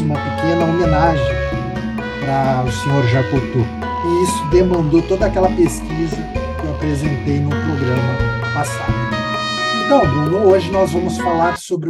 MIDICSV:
0, 0, Header, 1, 5, 480
1, 0, Start_track
1, 0, Tempo, 460123
1, 150, Time_signature, 4, 2, 24, 8
1, 12061, End_track
2, 0, Start_track
2, 0, Title_t, "Muted trumpet"
2, 0, Program_c, 0, 59
2, 166, Note_on_c, 0, 69, 83
2, 382, Note_off_c, 0, 69, 0
2, 392, Note_on_c, 0, 73, 88
2, 837, Note_off_c, 0, 73, 0
2, 885, Note_on_c, 0, 76, 88
2, 1101, Note_off_c, 0, 76, 0
2, 1120, Note_on_c, 0, 73, 83
2, 1793, Note_off_c, 0, 73, 0
2, 2074, Note_on_c, 0, 71, 97
2, 2518, Note_off_c, 0, 71, 0
2, 2791, Note_on_c, 0, 71, 94
2, 3708, Note_off_c, 0, 71, 0
2, 7854, Note_on_c, 0, 66, 77
2, 8065, Note_off_c, 0, 66, 0
2, 8094, Note_on_c, 0, 70, 89
2, 8759, Note_off_c, 0, 70, 0
2, 8791, Note_on_c, 0, 70, 88
2, 9046, Note_on_c, 0, 73, 95
2, 9062, Note_off_c, 0, 70, 0
2, 9512, Note_off_c, 0, 73, 0
2, 9518, Note_on_c, 0, 75, 104
2, 11152, Note_off_c, 0, 75, 0
2, 11669, Note_on_c, 0, 66, 81
2, 11914, Note_on_c, 0, 68, 94
2, 11930, Note_off_c, 0, 66, 0
2, 12061, Note_off_c, 0, 68, 0
2, 12061, End_track
3, 0, Start_track
3, 0, Title_t, "Cuban tres"
3, 0, Program_c, 1, 25
3, 0, Note_on_c, 1, 69, 65
3, 138, Note_off_c, 1, 69, 0
3, 155, Note_on_c, 1, 61, 70
3, 618, Note_off_c, 1, 61, 0
3, 632, Note_on_c, 1, 64, 62
3, 864, Note_off_c, 1, 64, 0
3, 873, Note_on_c, 1, 73, 65
3, 1337, Note_off_c, 1, 73, 0
3, 1356, Note_on_c, 1, 66, 72
3, 1819, Note_off_c, 1, 66, 0
3, 1836, Note_on_c, 1, 63, 69
3, 2298, Note_off_c, 1, 63, 0
3, 2312, Note_on_c, 1, 66, 59
3, 2776, Note_off_c, 1, 66, 0
3, 2792, Note_on_c, 1, 71, 67
3, 3257, Note_off_c, 1, 71, 0
3, 3271, Note_on_c, 1, 63, 69
3, 3503, Note_off_c, 1, 63, 0
3, 3513, Note_on_c, 1, 66, 59
3, 3977, Note_off_c, 1, 66, 0
3, 3991, Note_on_c, 1, 59, 69
3, 4456, Note_off_c, 1, 59, 0
3, 4470, Note_on_c, 1, 64, 64
3, 4702, Note_off_c, 1, 64, 0
3, 4712, Note_on_c, 1, 71, 61
3, 5176, Note_off_c, 1, 71, 0
3, 5197, Note_on_c, 1, 68, 72
3, 5658, Note_off_c, 1, 68, 0
3, 5674, Note_on_c, 1, 63, 64
3, 6137, Note_off_c, 1, 63, 0
3, 6152, Note_on_c, 1, 66, 64
3, 6615, Note_off_c, 1, 66, 0
3, 6629, Note_on_c, 1, 72, 63
3, 7094, Note_off_c, 1, 72, 0
3, 7111, Note_on_c, 1, 63, 70
3, 7342, Note_off_c, 1, 63, 0
3, 7351, Note_on_c, 1, 66, 60
3, 7815, Note_off_c, 1, 66, 0
3, 7833, Note_on_c, 1, 58, 70
3, 8296, Note_off_c, 1, 58, 0
3, 8311, Note_on_c, 1, 61, 57
3, 8542, Note_off_c, 1, 61, 0
3, 8551, Note_on_c, 1, 70, 62
3, 9015, Note_off_c, 1, 70, 0
3, 9028, Note_on_c, 1, 64, 68
3, 9494, Note_off_c, 1, 64, 0
3, 9507, Note_on_c, 1, 63, 68
3, 9974, Note_off_c, 1, 63, 0
3, 9987, Note_on_c, 1, 66, 65
3, 10453, Note_off_c, 1, 66, 0
3, 10469, Note_on_c, 1, 71, 65
3, 10935, Note_off_c, 1, 71, 0
3, 10953, Note_on_c, 1, 63, 66
3, 11183, Note_off_c, 1, 63, 0
3, 11196, Note_on_c, 1, 66, 66
3, 11658, Note_off_c, 1, 66, 0
3, 11674, Note_on_c, 1, 59, 69
3, 12061, Note_off_c, 1, 59, 0
3, 12061, End_track
4, 0, Start_track
4, 0, Title_t, "Upright bass"
4, 0, Program_c, 2, 32
4, 0, Note_on_c, 2, 42, 81
4, 804, Note_off_c, 2, 42, 0
4, 864, Note_on_c, 2, 37, 85
4, 1545, Note_off_c, 2, 37, 0
4, 1585, Note_on_c, 2, 35, 80
4, 2722, Note_off_c, 2, 35, 0
4, 2783, Note_on_c, 2, 42, 82
4, 3464, Note_off_c, 2, 42, 0
4, 3506, Note_on_c, 2, 40, 84
4, 4641, Note_off_c, 2, 40, 0
4, 4703, Note_on_c, 2, 35, 81
4, 5384, Note_off_c, 2, 35, 0
4, 5424, Note_on_c, 2, 32, 80
4, 6560, Note_off_c, 2, 32, 0
4, 6625, Note_on_c, 2, 39, 88
4, 7305, Note_off_c, 2, 39, 0
4, 7346, Note_on_c, 2, 42, 89
4, 8481, Note_off_c, 2, 42, 0
4, 8547, Note_on_c, 2, 46, 89
4, 9226, Note_off_c, 2, 46, 0
4, 9268, Note_on_c, 2, 47, 83
4, 10402, Note_off_c, 2, 47, 0
4, 10465, Note_on_c, 2, 42, 79
4, 11145, Note_off_c, 2, 42, 0
4, 11191, Note_on_c, 2, 40, 75
4, 12061, Note_off_c, 2, 40, 0
4, 12061, End_track
5, 0, Start_track
5, 0, Title_t, "Drums"
5, 147, Note_on_c, 9, 63, 34
5, 151, Note_on_c, 9, 74, 63
5, 155, Note_on_c, 9, 60, 65
5, 251, Note_off_c, 9, 63, 0
5, 255, Note_off_c, 9, 74, 0
5, 260, Note_off_c, 9, 60, 0
5, 392, Note_on_c, 9, 63, 30
5, 398, Note_on_c, 9, 60, 33
5, 497, Note_off_c, 9, 63, 0
5, 502, Note_off_c, 9, 60, 0
5, 626, Note_on_c, 9, 73, 62
5, 628, Note_on_c, 9, 75, 52
5, 632, Note_on_c, 9, 63, 91
5, 634, Note_on_c, 9, 60, 49
5, 730, Note_off_c, 9, 73, 0
5, 733, Note_off_c, 9, 75, 0
5, 736, Note_off_c, 9, 63, 0
5, 738, Note_off_c, 9, 60, 0
5, 871, Note_on_c, 9, 73, 64
5, 877, Note_on_c, 9, 60, 32
5, 878, Note_on_c, 9, 63, 29
5, 975, Note_off_c, 9, 73, 0
5, 981, Note_off_c, 9, 60, 0
5, 982, Note_off_c, 9, 63, 0
5, 1109, Note_on_c, 9, 74, 62
5, 1110, Note_on_c, 9, 60, 64
5, 1214, Note_off_c, 9, 60, 0
5, 1214, Note_off_c, 9, 74, 0
5, 1346, Note_on_c, 9, 75, 57
5, 1347, Note_on_c, 9, 60, 29
5, 1358, Note_on_c, 9, 63, 29
5, 1450, Note_off_c, 9, 75, 0
5, 1452, Note_off_c, 9, 60, 0
5, 1462, Note_off_c, 9, 63, 0
5, 1585, Note_on_c, 9, 60, 33
5, 1585, Note_on_c, 9, 61, 77
5, 1588, Note_on_c, 9, 73, 61
5, 1597, Note_on_c, 9, 63, 70
5, 1690, Note_off_c, 9, 60, 0
5, 1690, Note_off_c, 9, 61, 0
5, 1692, Note_off_c, 9, 73, 0
5, 1702, Note_off_c, 9, 63, 0
5, 1825, Note_on_c, 9, 73, 64
5, 1843, Note_on_c, 9, 63, 76
5, 1929, Note_off_c, 9, 73, 0
5, 1947, Note_off_c, 9, 63, 0
5, 2061, Note_on_c, 9, 74, 62
5, 2067, Note_on_c, 9, 60, 65
5, 2068, Note_on_c, 9, 75, 58
5, 2077, Note_on_c, 9, 63, 32
5, 2165, Note_off_c, 9, 74, 0
5, 2171, Note_off_c, 9, 60, 0
5, 2172, Note_off_c, 9, 75, 0
5, 2181, Note_off_c, 9, 63, 0
5, 2309, Note_on_c, 9, 60, 30
5, 2311, Note_on_c, 9, 63, 29
5, 2413, Note_off_c, 9, 60, 0
5, 2416, Note_off_c, 9, 63, 0
5, 2545, Note_on_c, 9, 73, 68
5, 2547, Note_on_c, 9, 63, 85
5, 2549, Note_on_c, 9, 60, 51
5, 2649, Note_off_c, 9, 73, 0
5, 2651, Note_off_c, 9, 63, 0
5, 2653, Note_off_c, 9, 60, 0
5, 2780, Note_on_c, 9, 75, 57
5, 2783, Note_on_c, 9, 73, 64
5, 2791, Note_on_c, 9, 60, 30
5, 2792, Note_on_c, 9, 63, 31
5, 2885, Note_off_c, 9, 75, 0
5, 2887, Note_off_c, 9, 73, 0
5, 2896, Note_off_c, 9, 60, 0
5, 2896, Note_off_c, 9, 63, 0
5, 3021, Note_on_c, 9, 60, 61
5, 3024, Note_on_c, 9, 74, 63
5, 3029, Note_on_c, 9, 63, 32
5, 3125, Note_off_c, 9, 60, 0
5, 3128, Note_off_c, 9, 74, 0
5, 3133, Note_off_c, 9, 63, 0
5, 3262, Note_on_c, 9, 60, 30
5, 3269, Note_on_c, 9, 63, 28
5, 3366, Note_off_c, 9, 60, 0
5, 3374, Note_off_c, 9, 63, 0
5, 3501, Note_on_c, 9, 60, 32
5, 3501, Note_on_c, 9, 61, 73
5, 3503, Note_on_c, 9, 73, 67
5, 3505, Note_on_c, 9, 75, 58
5, 3511, Note_on_c, 9, 63, 71
5, 3606, Note_off_c, 9, 60, 0
5, 3606, Note_off_c, 9, 61, 0
5, 3608, Note_off_c, 9, 73, 0
5, 3609, Note_off_c, 9, 75, 0
5, 3615, Note_off_c, 9, 63, 0
5, 3743, Note_on_c, 9, 73, 62
5, 3749, Note_on_c, 9, 63, 77
5, 3847, Note_off_c, 9, 73, 0
5, 3853, Note_off_c, 9, 63, 0
5, 3983, Note_on_c, 9, 60, 66
5, 3988, Note_on_c, 9, 74, 61
5, 3993, Note_on_c, 9, 63, 32
5, 4088, Note_off_c, 9, 60, 0
5, 4092, Note_off_c, 9, 74, 0
5, 4097, Note_off_c, 9, 63, 0
5, 4227, Note_on_c, 9, 60, 30
5, 4230, Note_on_c, 9, 63, 28
5, 4331, Note_off_c, 9, 60, 0
5, 4335, Note_off_c, 9, 63, 0
5, 4464, Note_on_c, 9, 60, 50
5, 4469, Note_on_c, 9, 73, 63
5, 4469, Note_on_c, 9, 75, 54
5, 4470, Note_on_c, 9, 63, 85
5, 4568, Note_off_c, 9, 60, 0
5, 4573, Note_off_c, 9, 73, 0
5, 4573, Note_off_c, 9, 75, 0
5, 4574, Note_off_c, 9, 63, 0
5, 4704, Note_on_c, 9, 60, 31
5, 4708, Note_on_c, 9, 73, 61
5, 4716, Note_on_c, 9, 63, 32
5, 4808, Note_off_c, 9, 60, 0
5, 4812, Note_off_c, 9, 73, 0
5, 4820, Note_off_c, 9, 63, 0
5, 4944, Note_on_c, 9, 60, 64
5, 4946, Note_on_c, 9, 74, 59
5, 5049, Note_off_c, 9, 60, 0
5, 5051, Note_off_c, 9, 74, 0
5, 5179, Note_on_c, 9, 75, 57
5, 5186, Note_on_c, 9, 60, 31
5, 5196, Note_on_c, 9, 63, 30
5, 5283, Note_off_c, 9, 75, 0
5, 5290, Note_off_c, 9, 60, 0
5, 5300, Note_off_c, 9, 63, 0
5, 5428, Note_on_c, 9, 60, 32
5, 5428, Note_on_c, 9, 61, 79
5, 5429, Note_on_c, 9, 73, 61
5, 5434, Note_on_c, 9, 63, 74
5, 5532, Note_off_c, 9, 60, 0
5, 5532, Note_off_c, 9, 61, 0
5, 5534, Note_off_c, 9, 73, 0
5, 5538, Note_off_c, 9, 63, 0
5, 5668, Note_on_c, 9, 73, 67
5, 5669, Note_on_c, 9, 63, 84
5, 5773, Note_off_c, 9, 63, 0
5, 5773, Note_off_c, 9, 73, 0
5, 5904, Note_on_c, 9, 75, 62
5, 5907, Note_on_c, 9, 60, 67
5, 5907, Note_on_c, 9, 74, 58
5, 5912, Note_on_c, 9, 63, 30
5, 6008, Note_off_c, 9, 75, 0
5, 6011, Note_off_c, 9, 60, 0
5, 6012, Note_off_c, 9, 74, 0
5, 6017, Note_off_c, 9, 63, 0
5, 6150, Note_on_c, 9, 63, 31
5, 6154, Note_on_c, 9, 60, 33
5, 6254, Note_off_c, 9, 63, 0
5, 6258, Note_off_c, 9, 60, 0
5, 6381, Note_on_c, 9, 63, 87
5, 6390, Note_on_c, 9, 60, 50
5, 6393, Note_on_c, 9, 73, 65
5, 6486, Note_off_c, 9, 63, 0
5, 6494, Note_off_c, 9, 60, 0
5, 6497, Note_off_c, 9, 73, 0
5, 6620, Note_on_c, 9, 75, 57
5, 6629, Note_on_c, 9, 73, 65
5, 6630, Note_on_c, 9, 63, 30
5, 6635, Note_on_c, 9, 60, 33
5, 6725, Note_off_c, 9, 75, 0
5, 6734, Note_off_c, 9, 63, 0
5, 6734, Note_off_c, 9, 73, 0
5, 6739, Note_off_c, 9, 60, 0
5, 6866, Note_on_c, 9, 74, 62
5, 6868, Note_on_c, 9, 63, 29
5, 6875, Note_on_c, 9, 60, 65
5, 6970, Note_off_c, 9, 74, 0
5, 6972, Note_off_c, 9, 63, 0
5, 6979, Note_off_c, 9, 60, 0
5, 7108, Note_on_c, 9, 63, 30
5, 7117, Note_on_c, 9, 60, 32
5, 7212, Note_off_c, 9, 63, 0
5, 7221, Note_off_c, 9, 60, 0
5, 7342, Note_on_c, 9, 75, 61
5, 7351, Note_on_c, 9, 73, 67
5, 7354, Note_on_c, 9, 63, 68
5, 7359, Note_on_c, 9, 60, 32
5, 7359, Note_on_c, 9, 61, 77
5, 7446, Note_off_c, 9, 75, 0
5, 7455, Note_off_c, 9, 73, 0
5, 7458, Note_off_c, 9, 63, 0
5, 7464, Note_off_c, 9, 60, 0
5, 7464, Note_off_c, 9, 61, 0
5, 7592, Note_on_c, 9, 63, 83
5, 7593, Note_on_c, 9, 73, 60
5, 7696, Note_off_c, 9, 63, 0
5, 7697, Note_off_c, 9, 73, 0
5, 7831, Note_on_c, 9, 63, 30
5, 7832, Note_on_c, 9, 74, 66
5, 7840, Note_on_c, 9, 60, 64
5, 7936, Note_off_c, 9, 63, 0
5, 7936, Note_off_c, 9, 74, 0
5, 7944, Note_off_c, 9, 60, 0
5, 8073, Note_on_c, 9, 60, 30
5, 8074, Note_on_c, 9, 63, 30
5, 8178, Note_off_c, 9, 60, 0
5, 8178, Note_off_c, 9, 63, 0
5, 8301, Note_on_c, 9, 75, 54
5, 8309, Note_on_c, 9, 63, 84
5, 8311, Note_on_c, 9, 73, 64
5, 8312, Note_on_c, 9, 60, 54
5, 8405, Note_off_c, 9, 75, 0
5, 8413, Note_off_c, 9, 63, 0
5, 8416, Note_off_c, 9, 60, 0
5, 8416, Note_off_c, 9, 73, 0
5, 8546, Note_on_c, 9, 73, 62
5, 8548, Note_on_c, 9, 60, 32
5, 8549, Note_on_c, 9, 63, 30
5, 8650, Note_off_c, 9, 73, 0
5, 8653, Note_off_c, 9, 60, 0
5, 8653, Note_off_c, 9, 63, 0
5, 8783, Note_on_c, 9, 74, 62
5, 8786, Note_on_c, 9, 60, 63
5, 8787, Note_on_c, 9, 63, 30
5, 8887, Note_off_c, 9, 74, 0
5, 8891, Note_off_c, 9, 60, 0
5, 8892, Note_off_c, 9, 63, 0
5, 9021, Note_on_c, 9, 75, 54
5, 9025, Note_on_c, 9, 60, 31
5, 9029, Note_on_c, 9, 63, 30
5, 9126, Note_off_c, 9, 75, 0
5, 9130, Note_off_c, 9, 60, 0
5, 9134, Note_off_c, 9, 63, 0
5, 9264, Note_on_c, 9, 60, 34
5, 9264, Note_on_c, 9, 61, 82
5, 9268, Note_on_c, 9, 73, 61
5, 9271, Note_on_c, 9, 63, 74
5, 9368, Note_off_c, 9, 60, 0
5, 9368, Note_off_c, 9, 61, 0
5, 9373, Note_off_c, 9, 73, 0
5, 9375, Note_off_c, 9, 63, 0
5, 9508, Note_on_c, 9, 73, 64
5, 9510, Note_on_c, 9, 63, 80
5, 9612, Note_off_c, 9, 73, 0
5, 9614, Note_off_c, 9, 63, 0
5, 9741, Note_on_c, 9, 75, 62
5, 9744, Note_on_c, 9, 60, 69
5, 9753, Note_on_c, 9, 63, 33
5, 9754, Note_on_c, 9, 74, 63
5, 9845, Note_off_c, 9, 75, 0
5, 9849, Note_off_c, 9, 60, 0
5, 9857, Note_off_c, 9, 63, 0
5, 9858, Note_off_c, 9, 74, 0
5, 9989, Note_on_c, 9, 60, 30
5, 9993, Note_on_c, 9, 63, 32
5, 10094, Note_off_c, 9, 60, 0
5, 10097, Note_off_c, 9, 63, 0
5, 10226, Note_on_c, 9, 63, 90
5, 10228, Note_on_c, 9, 73, 64
5, 10231, Note_on_c, 9, 60, 52
5, 10330, Note_off_c, 9, 63, 0
5, 10332, Note_off_c, 9, 73, 0
5, 10335, Note_off_c, 9, 60, 0
5, 10467, Note_on_c, 9, 75, 58
5, 10470, Note_on_c, 9, 73, 63
5, 10471, Note_on_c, 9, 63, 30
5, 10473, Note_on_c, 9, 60, 33
5, 10571, Note_off_c, 9, 75, 0
5, 10574, Note_off_c, 9, 73, 0
5, 10575, Note_off_c, 9, 63, 0
5, 10577, Note_off_c, 9, 60, 0
5, 10706, Note_on_c, 9, 60, 68
5, 10712, Note_on_c, 9, 74, 60
5, 10810, Note_off_c, 9, 60, 0
5, 10816, Note_off_c, 9, 74, 0
5, 10949, Note_on_c, 9, 63, 32
5, 10951, Note_on_c, 9, 60, 83
5, 11053, Note_off_c, 9, 63, 0
5, 11055, Note_off_c, 9, 60, 0
5, 11190, Note_on_c, 9, 73, 63
5, 11190, Note_on_c, 9, 75, 62
5, 11191, Note_on_c, 9, 63, 73
5, 11294, Note_off_c, 9, 73, 0
5, 11294, Note_off_c, 9, 75, 0
5, 11295, Note_off_c, 9, 63, 0
5, 11431, Note_on_c, 9, 73, 62
5, 11434, Note_on_c, 9, 63, 83
5, 11436, Note_on_c, 9, 61, 81
5, 11535, Note_off_c, 9, 73, 0
5, 11538, Note_off_c, 9, 63, 0
5, 11540, Note_off_c, 9, 61, 0
5, 11675, Note_on_c, 9, 74, 65
5, 11683, Note_on_c, 9, 63, 33
5, 11780, Note_off_c, 9, 74, 0
5, 11788, Note_off_c, 9, 63, 0
5, 11916, Note_on_c, 9, 63, 28
5, 12020, Note_off_c, 9, 63, 0
5, 12061, End_track
0, 0, End_of_file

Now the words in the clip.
uma pequena homenagem para o senhor Jacotô. E isso demandou toda aquela pesquisa que eu apresentei no programa passado. Então, Bruno, hoje nós vamos falar sobre